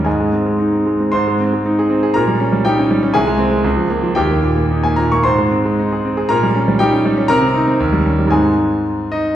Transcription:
X:1
M:2/4
L:1/16
Q:1/4=115
K:Ab
V:1 name="Grand piano"
[Aea]4 z4 | [cc']8 | [Bb]4 [Gg]4 | [Aa]8 |
[Gg]4 z a b d' | [cc']8 | [Bb]4 [Gg]4 | [Bb]8 |
[Aa]4 z2 [Ee]2 |]
V:2 name="Grand piano"
A,, A, C A, E C A, C | A,, A, C A, E A C A | B,, G, D G, E D G, D | C,, A, C A, D,, F, B, F, |
E,, B, B,, B, E B, B,, B, | A,, A, C A, E A C A | B,, G, D G, E D G, D | C, C E C E,, G, D G, |
[A,,A,CE]8 |]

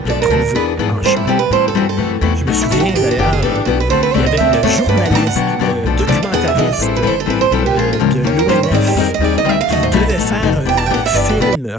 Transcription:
X:1
M:4/4
L:1/8
Q:"Swing" 1/4=249
K:Ador
V:1 name="Steel-string acoustic guitar"
d _B3 =B z3 | c E G B c A F A- | A z4 E (3F G F | G F G _A =A D F B |
c B d _e =e d ^c =c | (3B d f a f3 z2 | z A d =f ^f e _e d | c B c A B c A G |
_A =F z2 _d _B c d | d G _B _e d e =e =f | ^d c B A3 z2 | (3g a g f e d F B z |]
V:2 name="Steel-string acoustic guitar"
[B,,=F,A,DA] z [B,,F,A,DA] z [E,B,D^G] z [E,B,DG] z | [E,G,CEA] z [E,G,CEA] z [E,G,CEA] z [E,G,CEA] z | [C,E,A,EF] z [C,E,A,EF] z [B,,F,A,^DF] z [B,,F,A,DF] z | [E,B,DG] z [E,B,DG] z [E,B,DG] z [E,B,DG] z |
[D,A,CFA] z [D,A,CFA] z [D,A,CFA] z [D,A,CFA] z | [D,F,B,DG] z [D,F,B,DG] z [D,F,B,DG] z [D,F,B,DG] z | [B,,=F,A,DA] z [B,,F,A,DA] z [E,B,D^G] z [E,B,DG] z | [E,G,CEA] z [E,G,CEA] z [E,G,CEA] z [E,G,CEA] z |
[=F,_A,_D=F_B] z [F,A,DFB] z [_E,_B,DGB] z [E,B,DGB] z | [_E,G,C_E_A] z [E,G,CEA] z [E,G,CEA] z [E,G,CEA] z | [B,,F,A,^DF] z [B,,F,A,DF] z [B,,F,A,DF] z [B,,F,A,DF] z | [E,B,DG] z [E,B,DG] z [E,B,DG] z [E,B,DG] z |]
V:3 name="Upright bass" clef=bass
B,,,2 D,,2 E,,2 ^G,,2 | A,, z B,,2 A,,2 G,,2 | F,,2 E,,2 B,,,2 A,,,2 | G,,,2 F,,,2 A,,,2 B,,,2 |
D,,2 C,,2 D,,2 E,,2 | G,,2 A,,2 B,,2 F,,2 | B,,,2 C,, z E,,2 B,,,2 | A,,,2 G,,,2 A,,,2 B,,,2 |
_B,,,2 _D,,2 _E,,2 G,,2 | _A,,2 =F,,2 _E,,2 D,,2 | ^D,,2 B,,,2 A,,,2 F,,,2 | E,,,2 A,,,2 G,,,2 B,,,2 |]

